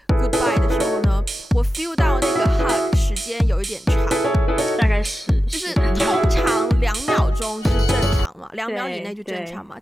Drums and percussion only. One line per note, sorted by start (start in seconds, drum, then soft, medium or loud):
0.09 kick loud
0.33 open hi-hat loud
0.57 kick loud
0.80 open hi-hat medium
1.04 kick loud
1.27 open hi-hat loud
1.51 kick loud
1.75 open hi-hat medium
1.98 kick loud
2.22 open hi-hat loud
2.46 kick loud
2.69 open hi-hat medium
2.93 kick loud
3.16 open hi-hat loud
3.40 kick loud
3.64 open hi-hat medium
3.87 kick loud
4.11 open hi-hat loud
4.35 kick loud
4.58 open hi-hat medium
4.82 kick loud
5.05 open hi-hat loud
5.29 kick loud
5.53 open hi-hat medium
5.76 kick loud
6.00 open hi-hat loud
6.24 kick loud
6.47 open hi-hat medium
6.71 kick loud
6.94 open hi-hat loud
7.18 kick loud
7.42 open hi-hat medium
7.65 kick loud
7.65 tambourine medium
7.79 tambourine soft
7.89 open hi-hat loud
8.02 tambourine medium
8.13 kick loud
8.13 tambourine medium